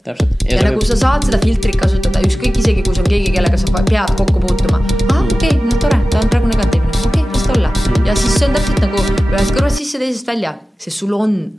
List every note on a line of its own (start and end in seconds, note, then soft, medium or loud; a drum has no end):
0.20 9.79 G3 medium
0.20 9.79 A#3 medium
0.20 3.48 G4 medium
0.20 kick loud
0.20 closed hi-hat medium
0.30 0.36 D#1 medium
0.40 0.46 D#1 medium
0.40 closed hi-hat medium
0.50 0.56 D#1 medium
0.50 closed hi-hat medium
0.55 9.79 D#4 medium
0.55 9.79 D#5 medium
0.61 kick loud
0.61 closed hi-hat medium
0.81 0.87 D#1 medium
0.81 closed hi-hat medium
0.91 0.97 D#1 medium
0.91 closed hi-hat medium
1.01 kick loud
1.01 closed hi-hat medium
1.12 1.18 D#1 medium
1.22 1.28 D#1 medium
1.22 closed hi-hat loud
1.32 1.38 D#1 medium
1.32 closed hi-hat medium
1.42 kick loud
1.42 closed hi-hat medium
1.49 1.58 D#1 medium
1.49 8.04 A#5 medium
1.63 1.69 D#1 medium
1.63 closed hi-hat loud
1.73 1.79 D#1 medium
1.73 closed hi-hat medium
1.83 kick loud
1.83 closed hi-hat medium
1.93 1.99 D#1 medium
2.03 2.10 D#1 medium
2.03 closed hi-hat medium
2.14 2.20 D#1 medium
2.14 closed hi-hat medium
2.24 kick loud
2.24 closed hi-hat medium
2.44 2.50 D#1 medium
2.44 closed hi-hat medium
2.54 2.61 D#1 medium
2.54 closed hi-hat medium
2.65 kick loud
2.65 closed hi-hat medium
2.75 2.81 D#1 medium
2.85 2.91 D#1 medium
2.85 closed hi-hat medium
2.95 3.01 D#1 medium
2.95 closed hi-hat medium
3.06 kick loud
3.06 closed hi-hat medium
3.16 3.22 D#1 medium
3.26 3.32 D#1 medium
3.26 closed hi-hat loud
3.36 3.42 D#1 medium
3.36 closed hi-hat medium
3.46 6.75 A#4 medium
3.46 kick loud
3.46 closed hi-hat medium
3.57 3.63 D#1 medium
3.67 3.73 D#1 loud
3.67 closed hi-hat medium
3.77 3.83 D#1 medium
3.77 closed hi-hat medium
3.87 kick loud
3.87 closed hi-hat medium
4.08 4.14 D#1 loud
4.08 closed hi-hat medium
4.18 4.24 D#1 medium
4.18 closed hi-hat medium
4.28 kick loud
4.28 closed hi-hat medium
4.38 4.44 D#1 medium
4.48 4.54 D#1 medium
4.48 closed hi-hat medium
4.59 4.65 D#1 medium
4.59 closed hi-hat medium
4.69 kick loud
4.69 closed hi-hat medium
4.79 4.85 D#1 medium
4.89 4.95 D#1 loud
4.89 closed hi-hat medium
4.99 5.05 D#1 medium
4.99 closed hi-hat medium
5.10 kick loud
5.10 closed hi-hat medium
5.20 5.26 D#1 medium
5.30 5.36 D#1 loud
5.30 closed hi-hat medium
5.40 5.46 D#1 medium
5.40 closed hi-hat medium
5.50 kick loud
5.50 closed hi-hat medium
5.71 5.77 D#1 medium
5.71 closed hi-hat medium
5.81 5.87 D#1 medium
5.81 closed hi-hat medium
5.91 kick loud
5.91 closed hi-hat medium
6.01 6.08 D#1 medium
6.12 6.18 D#2 medium
6.12 closed hi-hat medium
6.22 6.28 D#1 medium
6.22 closed hi-hat medium
6.32 kick loud
6.32 closed hi-hat medium
6.42 6.48 D#1 medium
6.52 6.59 D#1 medium
6.52 closed hi-hat medium
6.63 6.69 A#1 medium
6.63 closed hi-hat medium
6.73 9.79 G4 medium
6.73 kick loud
6.73 closed hi-hat medium
6.83 6.89 D#1 medium
6.93 6.99 D#1 medium
6.93 open hi-hat loud
7.04 7.10 D#1 medium
7.04 closed hi-hat medium
7.14 kick loud
7.14 closed hi-hat medium
7.34 7.40 D#1 medium
7.34 open hi-hat loud
7.44 7.50 D#1 medium
7.44 closed hi-hat medium
7.54 kick loud
7.54 closed hi-hat medium
7.65 7.71 D#1 medium
7.75 7.81 D#1 medium
7.75 open hi-hat loud
7.85 7.91 D#1 medium
7.85 closed hi-hat medium
7.95 kick loud
7.95 closed hi-hat medium
8.02 8.12 D#1 medium
8.02 9.79 D#6 medium
8.16 8.22 D#1 medium
8.16 open hi-hat loud
8.26 8.32 D#1 medium
8.26 closed hi-hat medium
8.36 kick loud
8.36 closed hi-hat medium
8.46 8.52 D#1 medium
8.57 8.63 D#1 loud
8.57 open hi-hat loud
8.67 8.73 D#1 medium
8.67 closed hi-hat medium
8.77 kick loud
8.77 closed hi-hat medium
8.97 9.03 D#1 loud
8.97 open hi-hat loud
9.08 9.14 D#1 medium
9.08 closed hi-hat medium
9.18 kick loud
9.18 closed hi-hat medium
9.28 9.34 D#1 medium
9.38 9.44 D#1 medium
9.38 open hi-hat loud
9.48 9.54 D#1 medium
9.48 closed hi-hat medium
9.59 kick loud
9.59 closed hi-hat medium
9.69 9.75 D#1 medium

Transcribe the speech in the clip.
ja, ja nagu võib... sa saad seda filtrit kasutada, ükskõik isegi kui see on keegi, kellega sa pead kokku puutuma. ahah mm., okei okay,, no tore, ta on praegu negatiivne, okei okay,, las ta olla mm.. ja siis see on täpselt nagu ühest kõrvast sisse, teisest välja, sest sul on